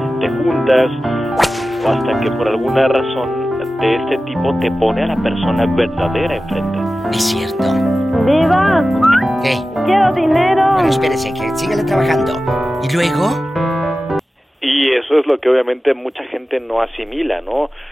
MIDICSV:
0, 0, Header, 1, 2, 480
1, 0, Start_track
1, 0, Key_signature, -1, "major"
1, 0, Tempo, 541516
1, 922, Time_signature, 3, 2, 24, 8
1, 1884, Tempo, 552995
1, 4284, Tempo, 541516
1, 9564, Key_signature, 0, "major"
1, 12531, End_track
2, 0, Start_track
2, 0, Title_t, "Grand piano"
2, 0, Program_c, 0, 0
2, 0, Note_on_c, 0, 48, 68
2, 0, Note_on_c, 0, 64, 74
2, 180, Note_off_c, 0, 64, 0
2, 196, Note_off_c, 0, 48, 0
2, 205, Note_on_c, 0, 65, 69
2, 206, Note_on_c, 0, 46, 58
2, 436, Note_off_c, 0, 46, 0
2, 436, Note_off_c, 0, 65, 0
2, 444, Note_on_c, 0, 48, 72
2, 445, Note_on_c, 0, 64, 72
2, 676, Note_off_c, 0, 48, 0
2, 682, Note_on_c, 0, 50, 59
2, 741, Note_off_c, 0, 64, 0
2, 914, Note_off_c, 0, 50, 0
2, 921, Note_on_c, 0, 46, 80
2, 922, Note_on_c, 0, 77, 69
2, 923, Note_on_c, 0, 62, 70
2, 1154, Note_off_c, 0, 77, 0
2, 1169, Note_on_c, 0, 79, 66
2, 1220, Note_off_c, 0, 62, 0
2, 1399, Note_on_c, 0, 65, 64
2, 1621, Note_off_c, 0, 46, 0
2, 1634, Note_off_c, 0, 65, 0
2, 1641, Note_on_c, 0, 64, 66
2, 1642, Note_on_c, 0, 48, 73
2, 1866, Note_off_c, 0, 79, 0
2, 1876, Note_off_c, 0, 48, 0
2, 1876, Note_off_c, 0, 64, 0
2, 1884, Note_on_c, 0, 77, 71
2, 1885, Note_on_c, 0, 46, 73
2, 1887, Note_on_c, 0, 62, 65
2, 2117, Note_off_c, 0, 62, 0
2, 2122, Note_on_c, 0, 65, 60
2, 2181, Note_off_c, 0, 77, 0
2, 2182, Note_off_c, 0, 46, 0
2, 2356, Note_off_c, 0, 65, 0
2, 2362, Note_on_c, 0, 79, 60
2, 2363, Note_on_c, 0, 48, 60
2, 2363, Note_on_c, 0, 67, 62
2, 2597, Note_off_c, 0, 67, 0
2, 2606, Note_on_c, 0, 69, 63
2, 2840, Note_off_c, 0, 69, 0
2, 2845, Note_on_c, 0, 67, 67
2, 3081, Note_off_c, 0, 67, 0
2, 3088, Note_on_c, 0, 65, 62
2, 3301, Note_off_c, 0, 79, 0
2, 3302, Note_off_c, 0, 48, 0
2, 3323, Note_off_c, 0, 65, 0
2, 3328, Note_on_c, 0, 79, 60
2, 3330, Note_on_c, 0, 64, 56
2, 3332, Note_on_c, 0, 48, 58
2, 3564, Note_off_c, 0, 64, 0
2, 3572, Note_on_c, 0, 62, 52
2, 3627, Note_off_c, 0, 79, 0
2, 3630, Note_off_c, 0, 48, 0
2, 3805, Note_off_c, 0, 62, 0
2, 3814, Note_on_c, 0, 81, 59
2, 3815, Note_on_c, 0, 41, 63
2, 3816, Note_on_c, 0, 60, 59
2, 4106, Note_off_c, 0, 81, 0
2, 4107, Note_off_c, 0, 60, 0
2, 4280, Note_on_c, 0, 57, 57
2, 4282, Note_on_c, 0, 77, 57
2, 4504, Note_off_c, 0, 41, 0
2, 4515, Note_off_c, 0, 57, 0
2, 4523, Note_on_c, 0, 58, 52
2, 4525, Note_on_c, 0, 43, 63
2, 4580, Note_off_c, 0, 77, 0
2, 4757, Note_off_c, 0, 58, 0
2, 4758, Note_off_c, 0, 43, 0
2, 4760, Note_on_c, 0, 41, 75
2, 4761, Note_on_c, 0, 81, 59
2, 4762, Note_on_c, 0, 60, 57
2, 4997, Note_off_c, 0, 60, 0
2, 5007, Note_on_c, 0, 62, 51
2, 5059, Note_off_c, 0, 41, 0
2, 5060, Note_off_c, 0, 81, 0
2, 5239, Note_off_c, 0, 62, 0
2, 5245, Note_on_c, 0, 79, 59
2, 5247, Note_on_c, 0, 40, 69
2, 5248, Note_on_c, 0, 64, 62
2, 5542, Note_off_c, 0, 40, 0
2, 5542, Note_off_c, 0, 64, 0
2, 5718, Note_on_c, 0, 43, 73
2, 5719, Note_on_c, 0, 62, 65
2, 5950, Note_off_c, 0, 62, 0
2, 5956, Note_on_c, 0, 64, 63
2, 6013, Note_off_c, 0, 43, 0
2, 6167, Note_off_c, 0, 79, 0
2, 6187, Note_off_c, 0, 64, 0
2, 6192, Note_on_c, 0, 77, 59
2, 6193, Note_on_c, 0, 45, 70
2, 6194, Note_on_c, 0, 65, 62
2, 6427, Note_off_c, 0, 65, 0
2, 6439, Note_on_c, 0, 67, 60
2, 6490, Note_off_c, 0, 77, 0
2, 6491, Note_off_c, 0, 45, 0
2, 6669, Note_off_c, 0, 67, 0
2, 6679, Note_on_c, 0, 60, 76
2, 6680, Note_on_c, 0, 43, 70
2, 6681, Note_on_c, 0, 76, 68
2, 6910, Note_off_c, 0, 76, 0
2, 6913, Note_on_c, 0, 74, 62
2, 6976, Note_off_c, 0, 43, 0
2, 7147, Note_off_c, 0, 74, 0
2, 7154, Note_on_c, 0, 72, 71
2, 7156, Note_on_c, 0, 40, 66
2, 7376, Note_off_c, 0, 60, 0
2, 7389, Note_off_c, 0, 40, 0
2, 7400, Note_on_c, 0, 41, 64
2, 7402, Note_on_c, 0, 62, 81
2, 7453, Note_off_c, 0, 72, 0
2, 7631, Note_off_c, 0, 41, 0
2, 7632, Note_off_c, 0, 62, 0
2, 7635, Note_on_c, 0, 76, 64
2, 7637, Note_on_c, 0, 43, 59
2, 7637, Note_on_c, 0, 60, 76
2, 7870, Note_off_c, 0, 43, 0
2, 7876, Note_on_c, 0, 45, 58
2, 7934, Note_off_c, 0, 76, 0
2, 7935, Note_off_c, 0, 60, 0
2, 8110, Note_off_c, 0, 45, 0
2, 8122, Note_on_c, 0, 59, 71
2, 8122, Note_on_c, 0, 79, 70
2, 8123, Note_on_c, 0, 47, 62
2, 8419, Note_off_c, 0, 79, 0
2, 8420, Note_off_c, 0, 47, 0
2, 8420, Note_off_c, 0, 59, 0
2, 8598, Note_on_c, 0, 62, 77
2, 8600, Note_on_c, 0, 45, 65
2, 8600, Note_on_c, 0, 77, 63
2, 8835, Note_off_c, 0, 45, 0
2, 8846, Note_on_c, 0, 47, 65
2, 8898, Note_off_c, 0, 62, 0
2, 8899, Note_off_c, 0, 77, 0
2, 9078, Note_off_c, 0, 47, 0
2, 9086, Note_on_c, 0, 48, 63
2, 9086, Note_on_c, 0, 64, 65
2, 9087, Note_on_c, 0, 76, 63
2, 9317, Note_off_c, 0, 48, 0
2, 9322, Note_on_c, 0, 50, 47
2, 9383, Note_off_c, 0, 64, 0
2, 9384, Note_off_c, 0, 76, 0
2, 9556, Note_off_c, 0, 50, 0
2, 9563, Note_on_c, 0, 79, 65
2, 9564, Note_on_c, 0, 48, 79
2, 9565, Note_on_c, 0, 67, 66
2, 9864, Note_off_c, 0, 67, 0
2, 10049, Note_on_c, 0, 64, 72
2, 10265, Note_off_c, 0, 48, 0
2, 10281, Note_off_c, 0, 64, 0
2, 10285, Note_on_c, 0, 50, 74
2, 10287, Note_on_c, 0, 65, 61
2, 10498, Note_off_c, 0, 79, 0
2, 10520, Note_off_c, 0, 50, 0
2, 10521, Note_off_c, 0, 65, 0
2, 10528, Note_on_c, 0, 76, 63
2, 10529, Note_on_c, 0, 48, 84
2, 10530, Note_on_c, 0, 67, 72
2, 10762, Note_off_c, 0, 67, 0
2, 10766, Note_on_c, 0, 69, 67
2, 10826, Note_off_c, 0, 76, 0
2, 10827, Note_off_c, 0, 48, 0
2, 11000, Note_off_c, 0, 69, 0
2, 11004, Note_on_c, 0, 71, 76
2, 11005, Note_on_c, 0, 47, 79
2, 11005, Note_on_c, 0, 74, 62
2, 11305, Note_off_c, 0, 71, 0
2, 11306, Note_off_c, 0, 47, 0
2, 11488, Note_on_c, 0, 50, 87
2, 11490, Note_on_c, 0, 69, 78
2, 11723, Note_off_c, 0, 69, 0
2, 11728, Note_on_c, 0, 71, 68
2, 11786, Note_off_c, 0, 50, 0
2, 11939, Note_off_c, 0, 74, 0
2, 11961, Note_off_c, 0, 71, 0
2, 11964, Note_on_c, 0, 52, 91
2, 11965, Note_on_c, 0, 72, 77
2, 12208, Note_on_c, 0, 74, 70
2, 12262, Note_off_c, 0, 52, 0
2, 12263, Note_off_c, 0, 72, 0
2, 12439, Note_off_c, 0, 74, 0
2, 12442, Note_on_c, 0, 50, 73
2, 12445, Note_on_c, 0, 71, 72
2, 12447, Note_on_c, 0, 67, 85
2, 12531, Note_off_c, 0, 50, 0
2, 12531, Note_off_c, 0, 67, 0
2, 12531, Note_off_c, 0, 71, 0
2, 12531, End_track
0, 0, End_of_file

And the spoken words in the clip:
te juntas o hasta que por alguna razón de este tipo te pone a la persona verdadera enfrente. Es cierto. Diva, ¿Qué? quiero dinero. Bueno, espérese, que sígale trabajando. ¿Y luego? Y eso es lo que obviamente mucha gente no asimila, ¿no?